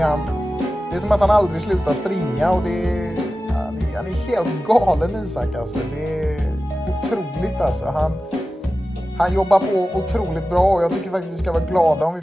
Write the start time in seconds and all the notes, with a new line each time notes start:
Already playing: B1 D#3 E3 B3 D#4 E4 F#4 G#4 A#4 A#5
0.27 C#2 F#4 B4 G#5, kick, closed hi-hat
0.59 G#4, snare, closed hi-hat
0.91 F1 A4, closed hi-hat
1.08 kick
1.22 F#1 C#3 A3 C#4 E4 F#4 F#5 G#5, kick, closed hi-hat
1.55 closed hi-hat
1.72 kick
1.88 snare, closed hi-hat
2.19 A3 C#4 E4 G#4, muted fingered electric bass stroke, closed hi-hat
2.36 G#1, snare
2.51 A3 C#4 E4 A4, kick, closed hi-hat
2.84 F#1 A4 A5, kick, closed hi-hat
3.16 snare, closed hi-hat
3.48 D2, kick, closed hi-hat
3.79 D#2 D#4 G4 D#5, kick, closed hi-hat
4.12 D#3 A#3 C#4 A#4, kick, closed hi-hat
4.30 G#4
4.45 snare, closed hi-hat
4.76 A#1 G4, closed hi-hat
4.94 kick
5.09 D#4, closed hi-hat
5.41 G#4, muted fingered electric bass stroke, kick, closed hi-hat
5.59 G1
5.73 G#1 F#3 C4 E4 E5, snare, closed hi-hat
6.06 closed hi-hat
6.23 kick
6.37 C#2 E3 B3 D#4 G#4 G#5, kick, closed hi-hat
6.70 D#5, closed hi-hat
6.87 kick
7.03 snare, closed hi-hat
7.34 B1 C#5, closed hi-hat
7.67 G#1 B4, kick, closed hi-hat
7.99 A#1 G#4, kick, closed hi-hat
8.31 D#4, snare, closed hi-hat
8.64 B1 D#3 G#3 C#4 F#4 F#5, kick, closed hi-hat
8.96 closed hi-hat
9.28 kick, closed hi-hat
9.61 D#5, snare, closed hi-hat
9.78 C#5
9.92 D#2 B4, closed hi-hat
10.09 kick
10.24 B1 A#4, closed hi-hat
10.57 G#1 G#4, kick, closed hi-hat
10.75 F#4
10.89 snare, closed hi-hat
11.22 closed hi-hat
11.39 kick
11.54 E2 F#3 G#3 D#4 G#4 D#5 G#5, kick, closed hi-hat
11.77 C#5
11.86 closed hi-hat
11.99 B4